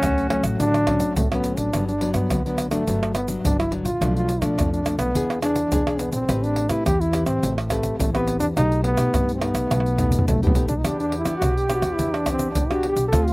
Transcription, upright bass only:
0.03 D2
0.43 A1
0.60 A1
1.00 D3
1.17 D2
1.57 A1
1.74 G1
2.15 G2
2.31 D2
2.71 G1
2.88 G1
3.44 G1
3.85 A#1
4.01 B1
4.41 B2
4.58 F2
4.99 B1
5.15 E2
5.72 E2
6.13 A#1
6.29 A1
6.70 A2
6.86 E2
7.26 A1
7.43 A1
7.99 A1
8.41 E2
8.57 B1
8.97 B2
9.14 G2
9.54 B1
9.71 B1
10.28 B1
10.68 B1
10.85 E2
11.25 E3
11.41 B1
11.82 E2
11.99 E2
12.56 E2
12.96 B1
13.12 D2

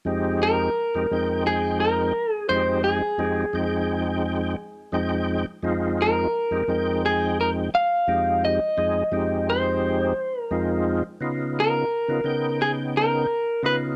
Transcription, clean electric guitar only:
0.43 A#4
1.47 G#4
1.80 A#4
2.34 G#4
2.49 C5
2.84 G#4
6.02 A#4
7.06 G#4
7.41 A#4
7.75 F5
8.45 D#5
9.50 C5
10.40 A#4
11.60 A#4
12.62 G#4
12.97 A#4
13.66 B4

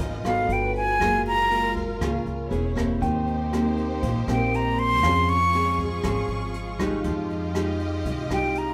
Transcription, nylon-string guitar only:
0.00 G#2
0.25 B3 F#4 A4
1.01 F#3 A#3 F4 G#4
1.50 A#3 F4 G#4
2.01 C#3 A#3 F4 G#4
2.50 B3 C#4 G#4
2.75 A#3 C4 G4
3.01 D#3
3.53 A#3 C4 G4
4.02 A#2
4.28 A#3 C4 G4
5.03 F3 C4 C#4 G#4
5.55 C4 C#4 G#4
6.04 F3 C4 C#4 G#4
6.80 G#3 D#4 G4
7.05 F3
7.55 G#3 D#4 G4
8.06 C3
8.31 G#3 D#4 G4

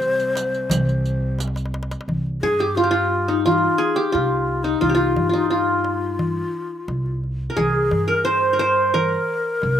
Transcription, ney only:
Already playing: C5
2.42 G#4
2.60 G4
2.76 F4
2.89 F4
3.46 F4
3.52 G4
3.58 F4
3.96 G4
4.12 F4
4.63 D#4
4.82 F4
4.95 F4
5.51 F4
7.57 G#4
8.09 A#4
8.25 C5
8.95 A#4

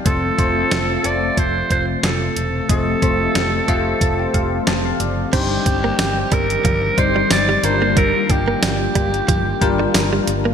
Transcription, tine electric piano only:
0.05 A3 C4 F4 C5
0.38 A3 C4 F4 C5
1.04 A3 C4 F4 A4
2.69 A3 C4 F4 D#5
3.02 A3 C4 F4 C5
3.68 A3 C4 F4 C5 C6
4.01 A5
4.19 G5
4.34 F5
4.67 A5
4.85 F5
5.00 D5
5.33 G3 D4 D#4 C5
6.97 G3 D#4 C5 D5
7.63 G3 D4 F4 A#4
9.61 G3 D4 F4 A#4

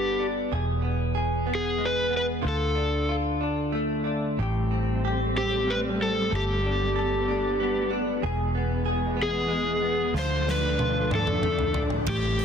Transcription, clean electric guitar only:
Already playing: G3 B3 D4 A4
0.20 D4
0.52 E2 G#4
0.82 B3
1.15 G#4
1.47 B3
1.78 G#3
2.10 B3
2.42 D3 F4
2.75 D4
3.09 F4
3.41 D4
3.72 A3
4.04 D4
4.39 A2 G4
4.71 C4
5.05 G4
5.36 C4
5.68 G3
6.00 C4
6.31 G3 A4
6.63 D4
6.96 A4
7.28 D4
7.60 B3
7.90 D4
8.22 E2 G#4
8.55 B3
8.86 G#4
9.17 B3
9.48 G#3
9.82 B3
10.14 D3 F4
10.46 D4
10.79 F4
11.11 D4
11.43 A3
11.74 D4
12.07 A2
12.40 C4

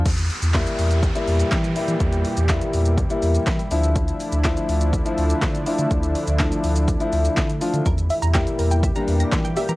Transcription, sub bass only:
0.06 E2
0.42 E2
0.79 E2
1.27 E2
1.52 E3
1.88 E3
2.00 E2
2.37 E2
2.74 E2
3.22 E2
3.47 E3
3.71 D2
4.32 D2
4.69 D2
5.18 D2
5.42 D3
5.79 D3
5.91 D2
6.27 D2
6.64 D2
7.13 D2
7.37 D3
7.74 D3
7.86 E2
8.22 E2
8.59 E2
9.08 E2
9.32 E3
9.69 E3

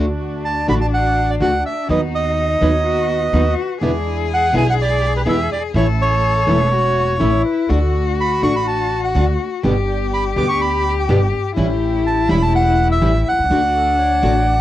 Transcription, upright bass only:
Already playing: D2
0.69 A1
1.41 D2
1.89 D#2
2.61 D#2
3.33 D#2
3.81 E2
4.53 B1
5.26 E2
5.74 A1
6.47 E1
7.21 A1
7.70 D2
8.42 A1
9.15 D2
9.64 G1
10.36 D2
11.09 G1
11.57 A1
12.29 E1
13.02 A1
13.32 B1
13.39 C2
13.44 C#2
13.51 D2
14.23 A1

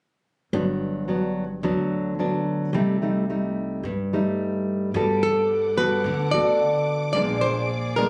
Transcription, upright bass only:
0.53 G1
1.63 D2
2.73 C2
3.83 G2
4.94 G2
6.04 D2
6.32 D2
7.14 A#1

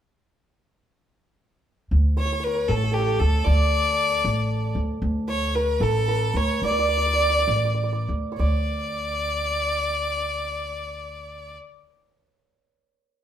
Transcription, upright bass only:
1.91 D2
2.69 A1
3.20 D2
3.46 D2
4.24 A1
4.75 D2
5.02 D2
5.80 A1
6.34 D2
6.62 D2
7.48 A1
8.09 D2
8.39 D2

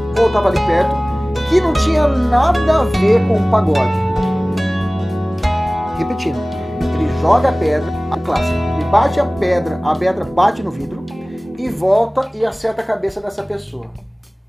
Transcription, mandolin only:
Already playing: C#5
0.16 B4
0.56 G#4
1.36 B4
1.75 D#5
2.55 C#5
2.94 F#4
3.75 A4
4.57 C#5
5.43 G#4
8.36 E4

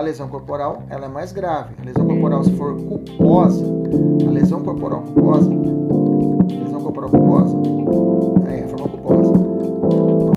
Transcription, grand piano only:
1.96 E3 G3 A3 C4 E4
3.19 E3 G3 A3 C4 E4
3.93 D3 F3 A3 C4 E4
5.16 D3 F3 A3 C4 E4
5.89 D3 G3 A#3 C4 F4
7.13 D3 G3 A#3 C4 F4
7.86 F3 G3 A3 C4 E4
9.09 F3 G3 A3 C4 E4
9.83 E3 G3 A3 C4 E4

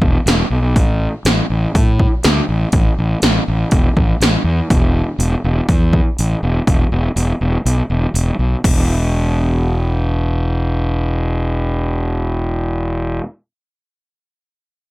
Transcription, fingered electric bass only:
0.01 E1
0.26 E1
0.50 B1
0.76 A1
1.25 A1
1.50 A1
1.75 A2
2.25 D2
2.49 A1
2.73 A1
2.98 A1
3.22 A1
3.48 A1
3.72 E1
3.97 A1
4.20 A1
4.44 E2
4.70 E1
5.18 E1
5.44 E1
5.69 E2
6.19 A1
6.43 E1
6.68 E1
6.92 E1
7.16 E1
7.41 E1
7.65 B1
7.90 E1
8.14 E1
8.39 B1
8.64 E1

